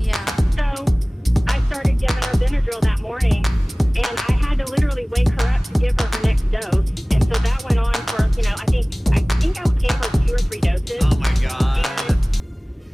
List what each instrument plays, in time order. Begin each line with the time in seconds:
0.03 sub bass D#1, shaker
0.14 clap
0.28 clap, closed hi-hat, shaker
0.38 sub bass D#1, kick, closed hi-hat, shaker
0.52 closed hi-hat, shaker
0.76 closed hi-hat, shaker
0.87 sub bass D#1, kick, closed hi-hat, shaker
1.01 shaker
1.25 sub bass A#1, closed hi-hat, shaker
1.36 kick, closed hi-hat, shaker
1.50 clap, shaker
1.60 sub bass D#1
1.74 closed hi-hat, shaker
1.85 kick, closed hi-hat, shaker
1.98 sub bass D#1, shaker
2.09 kick, clap
2.23 clap, closed hi-hat, shaker
2.34 sub bass D#1, kick, closed hi-hat, shaker
2.47 closed hi-hat, shaker
2.72 closed hi-hat, shaker
2.82 sub bass D#1, kick, closed hi-hat, shaker
2.97 shaker
3.20 sub bass A#1, closed hi-hat, shaker
3.31 kick, closed hi-hat, shaker
3.45 clap, shaker
3.55 sub bass D#1
3.69 closed hi-hat, shaker
3.80 kick, closed hi-hat, shaker
3.94 sub bass D#1, shaker
4.04 clap
4.18 clap, closed hi-hat, shaker
4.29 sub bass D#1, kick, closed hi-hat, shaker
4.42 closed hi-hat, shaker
4.67 closed hi-hat, shaker
4.77 sub bass D#1, kick, closed hi-hat, shaker
4.91 closed hi-hat, shaker
5.15 sub bass A#1, closed hi-hat, shaker
5.26 kick, closed hi-hat, shaker
5.40 clap, shaker
5.51 sub bass D#1
5.64 closed hi-hat, shaker
5.75 kick, closed hi-hat, shaker
5.89 sub bass D#1, shaker
5.99 kick, clap
6.13 clap, closed hi-hat, shaker
6.24 sub bass D#1, kick, closed hi-hat, shaker
6.37 closed hi-hat, shaker
6.62 closed hi-hat, shaker
6.72 sub bass D#1, kick, closed hi-hat, shaker
6.87 shaker
6.97 open hi-hat
7.11 sub bass A#1, closed hi-hat, mid tom, shaker
7.21 kick, closed hi-hat, shaker
7.35 clap, shaker
7.46 sub bass D#1, open hi-hat
7.59 closed hi-hat, shaker
7.70 kick, closed hi-hat, shaker
7.84 sub bass D#1, shaker
7.95 clap, open hi-hat
8.08 clap, closed hi-hat, shaker
8.19 sub bass D#1, kick, closed hi-hat, shaker
8.33 closed hi-hat, shaker
8.43 open hi-hat
8.57 closed hi-hat, shaker
8.68 sub bass D#1, kick, closed hi-hat, shaker
8.82 shaker
8.92 open hi-hat
9.06 sub bass A#1, closed hi-hat, mid tom, shaker
9.16 kick, closed hi-hat, shaker
9.30 clap, shaker
9.41 sub bass D#1, open hi-hat
9.55 closed hi-hat, shaker
9.65 kick, closed hi-hat, shaker
9.79 sub bass D#1, shaker
9.90 kick, clap, open hi-hat
10.03 clap, closed hi-hat, shaker
10.14 sub bass D#1, kick, closed hi-hat, mid tom, shaker
10.28 closed hi-hat, shaker
10.38 open hi-hat
10.52 closed hi-hat, shaker
10.63 sub bass D#1, kick, closed hi-hat, shaker
10.77 shaker
10.87 open hi-hat
11.01 sub bass A#1, closed hi-hat, mid tom, shaker
11.11 kick, closed hi-hat, shaker
11.25 clap, shaker
11.36 sub bass D#1, open hi-hat
11.50 closed hi-hat, shaker
11.60 kick, closed hi-hat, shaker
11.74 sub bass D#1, shaker
11.85 clap, open hi-hat
11.98 clap, closed hi-hat, shaker
12.09 sub bass D#1, kick, closed hi-hat, shaker
12.23 closed hi-hat, shaker
12.34 open hi-hat